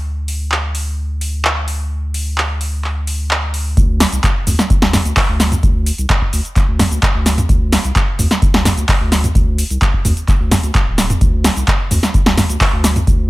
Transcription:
0.00 3.75 D2 medium
0.28 open hi-hat loud
0.52 clap loud
0.75 open hi-hat loud
1.21 open hi-hat loud
1.45 clap loud
1.68 open hi-hat loud
2.14 open hi-hat loud
2.38 clap loud
2.61 open hi-hat loud
2.84 clap soft
3.07 open hi-hat loud
3.31 clap loud
3.54 open hi-hat loud
3.77 4.05 D2 loud
3.77 kick loud
3.77 closed hi-hat medium
3.77 shaker soft
4.00 snare medium
4.00 open hi-hat loud
4.00 shaker medium
4.12 4.20 C2 medium
4.12 closed hi-hat medium
4.12 shaker soft
4.24 kick loud
4.24 clap loud
4.24 closed hi-hat medium
4.24 shaker soft
4.47 4.55 D2 loud
4.47 mid tom medium
4.47 open hi-hat loud
4.47 shaker medium
4.59 snare medium
4.59 closed hi-hat medium
4.59 shaker soft
4.70 kick loud
4.70 closed hi-hat medium
4.70 shaker soft
4.82 4.97 D2 medium
4.82 snare medium
4.93 snare medium
4.93 mid tom medium
4.93 open hi-hat loud
4.93 shaker medium
5.05 5.13 D2 loud
5.05 closed hi-hat medium
5.05 shaker soft
5.17 kick loud
5.17 clap loud
5.17 open hi-hat medium
5.17 shaker soft
5.29 5.57 D2 loud
5.40 snare medium
5.40 open hi-hat loud
5.40 shaker medium
5.52 closed hi-hat medium
5.52 mid tom medium
5.52 shaker soft
5.63 5.92 D2 loud
5.63 kick loud
5.63 closed hi-hat medium
5.63 shaker soft
5.86 open hi-hat loud
5.86 shaker medium
5.98 6.06 C2 medium
5.98 closed hi-hat medium
5.98 shaker soft
6.10 kick loud
6.10 clap loud
6.10 closed hi-hat medium
6.10 shaker soft
6.22 kick medium
6.33 6.41 D2 loud
6.33 open hi-hat loud
6.33 shaker medium
6.45 closed hi-hat medium
6.45 shaker soft
6.56 kick loud
6.56 clap soft
6.56 closed hi-hat medium
6.56 shaker soft
6.68 6.83 D2 medium
6.79 snare medium
6.79 mid tom medium
6.79 open hi-hat loud
6.79 shaker medium
6.91 6.99 D2 loud
6.91 closed hi-hat medium
6.91 shaker soft
7.03 kick loud
7.03 clap loud
7.03 closed hi-hat medium
7.03 shaker soft
7.15 7.43 D2 loud
7.26 snare medium
7.26 open hi-hat loud
7.26 shaker medium
7.38 closed hi-hat medium
7.38 mid tom medium
7.38 shaker soft
7.49 7.78 D2 loud
7.49 kick loud
7.49 closed hi-hat medium
7.49 shaker soft
7.72 snare medium
7.72 open hi-hat loud
7.72 shaker medium
7.84 7.92 C2 medium
7.84 closed hi-hat medium
7.84 shaker soft
7.96 kick loud
7.96 clap loud
7.96 closed hi-hat medium
7.96 shaker soft
8.19 8.27 D2 loud
8.19 mid tom medium
8.19 open hi-hat loud
8.19 shaker medium
8.31 snare medium
8.31 closed hi-hat medium
8.31 shaker soft
8.42 kick loud
8.42 closed hi-hat medium
8.42 shaker soft
8.54 8.69 D2 medium
8.54 snare medium
8.65 snare medium
8.65 mid tom medium
8.65 open hi-hat loud
8.65 shaker medium
8.77 8.85 D2 loud
8.77 closed hi-hat medium
8.77 shaker soft
8.89 kick loud
8.89 clap loud
8.89 open hi-hat medium
8.89 shaker soft
9.01 9.29 D2 loud
9.12 snare medium
9.12 open hi-hat loud
9.12 shaker medium
9.24 closed hi-hat medium
9.24 mid tom medium
9.24 shaker soft
9.35 9.64 D2 loud
9.35 kick loud
9.35 closed hi-hat medium
9.35 shaker soft
9.58 open hi-hat loud
9.58 shaker medium
9.70 9.78 C2 medium
9.70 closed hi-hat medium
9.70 shaker soft
9.82 kick loud
9.82 clap loud
9.82 closed hi-hat medium
9.82 shaker soft
9.94 kick medium
10.05 10.13 D2 loud
10.05 mid tom medium
10.05 open hi-hat loud
10.05 shaker medium
10.17 closed hi-hat soft
10.17 shaker soft
10.28 kick loud
10.28 clap soft
10.28 closed hi-hat medium
10.28 shaker soft
10.40 10.55 D2 medium
10.51 snare medium
10.51 mid tom loud
10.51 open hi-hat loud
10.51 shaker medium
10.63 10.71 D2 loud
10.63 closed hi-hat medium
10.63 shaker soft
10.75 kick loud
10.75 clap loud
10.75 closed hi-hat medium
10.75 shaker soft
10.87 11.15 D1 medium
10.98 snare medium
10.98 open hi-hat loud
10.98 shaker medium
11.10 closed hi-hat medium
11.10 mid tom medium
11.10 shaker soft
11.21 11.50 D2 loud
11.21 kick loud
11.21 closed hi-hat medium
11.21 shaker soft
11.44 snare medium
11.44 open hi-hat loud
11.44 shaker medium
11.56 11.64 C2 medium
11.56 closed hi-hat medium
11.56 shaker soft
11.68 kick loud
11.68 clap loud
11.68 closed hi-hat medium
11.68 shaker soft
11.91 11.99 D2 loud
11.91 mid tom medium
11.91 open hi-hat loud
11.91 shaker medium
12.03 snare medium
12.03 closed hi-hat medium
12.03 shaker soft
12.14 kick loud
12.14 closed hi-hat medium
12.14 shaker soft
12.26 12.41 D2 medium
12.26 snare medium
12.37 snare medium
12.37 mid tom loud
12.37 open hi-hat loud
12.37 shaker medium
12.49 12.57 D2 loud
12.49 closed hi-hat medium
12.49 shaker soft
12.61 kick loud
12.61 clap loud
12.61 open hi-hat medium
12.61 shaker soft
12.73 13.01 D2 loud
12.84 snare medium
12.84 open hi-hat loud
12.84 shaker medium
12.96 closed hi-hat medium
12.96 mid tom medium
12.96 shaker soft
13.07 13.30 D2 loud
13.07 kick loud
13.07 closed hi-hat medium
13.07 shaker soft

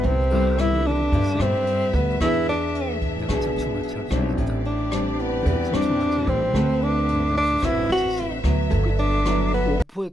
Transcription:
0.00 1.08 C2 loud
0.00 0.27 G3 medium
0.00 0.27 B3 medium
0.00 0.27 E4 medium
0.00 kick medium
0.00 closed hi-hat soft
0.04 1.10 C3 medium
0.04 0.61 C4 loud
0.04 2.19 B4 medium
0.04 4.34 E5 medium
0.31 0.54 G3 medium
0.31 0.54 B3 medium
0.31 0.54 E4 medium
0.31 1.22 A4 medium
0.31 closed hi-hat soft
0.58 1.35 G3 medium
0.58 1.35 B3 medium
0.58 1.36 E4 medium
0.58 0.88 E4 loud
0.58 cross-stick medium
0.58 closed hi-hat soft
0.85 1.43 D4 loud
0.85 closed hi-hat soft
1.12 1.37 G2 loud
1.12 2.18 G2 medium
1.12 kick medium
1.12 closed hi-hat soft
1.39 1.90 G2 loud
1.39 2.16 G3 medium
1.39 1.96 C4 loud
1.39 2.17 E4 medium
1.39 cross-stick medium
1.39 closed hi-hat soft
1.67 closed hi-hat soft
1.93 2.20 D2 loud
1.93 2.21 B3 medium
1.93 kick medium
1.93 closed hi-hat soft
2.20 3.25 E2 loud
2.20 3.27 E3 medium
2.20 3.25 B3 medium
2.20 4.35 D4 medium
2.20 3.25 D4 medium
2.20 2.46 E4 loud
2.20 4.35 G#4 medium
2.20 3.26 G#4 medium
2.20 kick medium
2.20 cross-stick medium
2.20 closed hi-hat soft
2.48 2.99 D4 medium
2.48 closed hi-hat soft
2.75 closed hi-hat soft
3.02 kick medium
3.02 closed hi-hat soft
3.29 3.54 B1 medium
3.29 4.35 B2 medium
3.29 4.06 B3 medium
3.29 4.07 D4 medium
3.29 4.07 G#4 medium
3.29 kick medium
3.29 cross-stick medium
3.29 closed hi-hat soft
3.56 4.07 B1 medium
3.56 closed hi-hat soft
3.83 closed hi-hat soft
4.11 4.37 B1 loud
4.11 4.60 G3 medium
4.11 4.61 C4 medium
4.11 4.61 D4 medium
4.11 cross-stick medium
4.11 closed hi-hat soft
4.37 5.42 A1 loud
4.37 5.43 A2 medium
4.37 8.67 C4 medium
4.37 6.52 G4 medium
4.37 8.67 B4 medium
4.37 6.52 D5 loud
4.37 kick medium
4.37 closed hi-hat soft
4.65 5.22 D4 medium
4.65 closed hi-hat soft
4.92 5.69 G3 medium
4.92 5.69 C4 medium
4.92 5.69 D4 medium
4.92 cross-stick medium
4.92 closed hi-hat soft
5.19 5.47 B3 medium
5.19 6.10 E4 medium
5.19 closed hi-hat soft
5.46 5.71 E2 loud
5.46 6.52 E3 medium
5.46 5.76 B3 medium
5.46 kick medium
5.46 closed hi-hat soft
5.73 6.24 E2 medium
5.73 6.50 G3 medium
5.73 6.50 C4 medium
5.73 6.50 D4 medium
5.73 6.30 D4 loud
5.73 cross-stick medium
5.73 closed hi-hat soft
6.00 closed hi-hat soft
6.27 6.54 A1 loud
6.27 6.84 C4 medium
6.27 kick medium
6.27 closed hi-hat soft
6.54 7.59 D2 loud
6.54 7.60 D3 medium
6.54 7.27 C4 medium
6.54 7.27 F#4 medium
6.54 9.82 F#4 medium
6.54 7.27 B4 medium
6.54 9.82 E5 loud
6.54 kick medium
6.54 cross-stick medium
6.54 closed hi-hat soft
6.82 7.36 D4 loud
6.82 closed hi-hat soft
7.09 closed hi-hat soft
7.36 7.67 D4 loud
7.36 closed hi-hat soft
7.62 7.88 A1 medium
7.62 8.68 A2 medium
7.62 8.40 C4 medium
7.62 7.91 E4 loud
7.62 8.40 F#4 medium
7.62 8.40 B4 medium
7.62 kick medium
7.62 cross-stick medium
7.62 closed hi-hat soft
7.89 8.40 A1 medium
7.89 8.41 F#4 loud
7.89 closed hi-hat soft
8.17 closed hi-hat soft
8.43 8.72 D2 loud
8.43 9.21 F#3 medium
8.43 9.21 B3 medium
8.43 9.21 E4 medium
8.43 kick medium
8.43 cross-stick medium
8.43 closed hi-hat soft
8.70 9.75 G1 loud
8.70 9.76 G2 medium
8.70 9.82 B3 medium
8.70 9.62 A4 medium
8.70 9.82 A4 medium
8.70 kick medium
8.70 closed hi-hat soft
8.90 9.79 D5 soft
8.98 9.49 D4 medium
8.98 closed hi-hat soft
9.25 9.79 F#3 medium
9.25 9.79 B3 medium
9.25 9.80 E4 medium
9.25 cross-stick medium
9.25 closed hi-hat medium
9.53 9.78 B3 medium
9.53 closed hi-hat soft
9.79 9.82 D3 medium

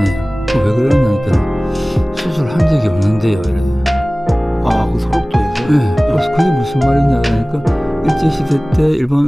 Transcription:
0.00 1.30 C3 medium
0.00 1.28 G3 medium
0.00 1.29 A#3 medium
0.00 1.30 A#3 medium
0.00 1.29 C4 medium
0.00 1.30 E4 medium
0.00 1.31 G4 medium
0.00 0.44 E5 loud
0.06 0.61 G1 medium
0.06 closed hi-hat medium
0.48 0.89 C5 medium
0.48 clap loud
0.48 closed hi-hat medium
0.91 2.56 C5 medium
0.91 kick medium
0.91 closed hi-hat medium
1.30 1.88 F1 loud
1.30 4.26 D#3 medium
1.30 4.24 F3 medium
1.30 4.24 G#3 medium
1.30 4.26 G#3 medium
1.30 4.25 C4 medium
1.30 4.26 D#4 medium
1.30 4.26 F4 medium
1.30 kick loud
1.30 closed hi-hat medium
1.36 4.26 G4 medium
1.75 closed hi-hat medium
1.96 2.05 C2 soft
1.96 kick medium
2.18 clap loud
2.18 closed hi-hat medium
2.60 3.40 D#5 medium
2.60 kick loud
2.60 closed hi-hat medium
3.02 closed hi-hat medium
3.44 3.99 C2 loud
3.44 closed hi-hat medium
3.86 4.73 F5 medium
3.86 clap loud
3.86 closed hi-hat medium
4.26 5.21 A#1 medium
4.26 7.64 D3 medium
4.26 7.62 F3 medium
4.26 7.62 A#3 medium
4.26 7.64 A#3 medium
4.26 7.63 C4 medium
4.26 7.64 D4 medium
4.26 7.64 G#4 medium
4.26 kick loud
4.26 closed hi-hat medium
4.32 7.64 G#4 medium
4.70 4.80 G5 loud
4.70 closed hi-hat medium
5.13 5.18 G5 medium
5.13 closed hi-hat medium
5.34 5.43 A#1 soft
5.34 5.93 G#5 loud
5.34 kick medium
5.56 clap loud
5.56 closed hi-hat medium
5.97 6.19 D#5 medium
5.97 kick loud
5.97 closed hi-hat medium
6.18 6.38 F5 medium
6.39 6.79 G5 loud
6.39 closed hi-hat medium
6.81 7.38 A#1 medium
6.81 8.12 F5 medium
6.81 closed hi-hat medium
7.25 clap loud
7.25 closed hi-hat medium
7.65 8.40 D#1 medium
7.65 8.88 D#3 medium
7.65 8.88 F3 medium
7.65 8.88 G3 medium
7.65 8.88 A#3 medium
7.65 8.88 C#4 medium
7.65 8.88 D#4 medium
7.65 kick loud
7.65 closed hi-hat medium
7.70 8.88 G4 medium
8.08 8.88 G5 medium
8.08 closed hi-hat medium
8.51 closed hi-hat medium
8.72 8.81 D#1 soft
8.72 kick medium

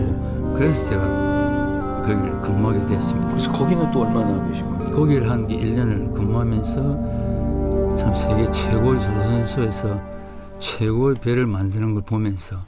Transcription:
0.00 6.56 G1 medium
0.00 6.57 D2 medium
0.00 6.55 A#2 medium
0.00 6.58 G3 medium
0.00 1.66 A#3 medium
0.00 6.59 A#3 medium
0.00 6.57 C4 medium
0.00 6.57 G4 medium
0.40 0.88 D#4 loud
0.65 6.36 G4 medium
0.86 1.82 D4 loud
1.81 2.30 C4 medium
2.28 6.09 A#3 loud
2.91 5.00 F3 medium
4.80 10.50 A4 medium
6.56 10.39 G1 medium
6.56 10.39 D2 medium
6.56 10.38 A#2 medium
6.56 10.37 G3 loud
6.56 10.38 A#3 medium
6.72 10.54 G3 medium
6.85 10.66 D4 medium
6.98 10.80 G4 medium

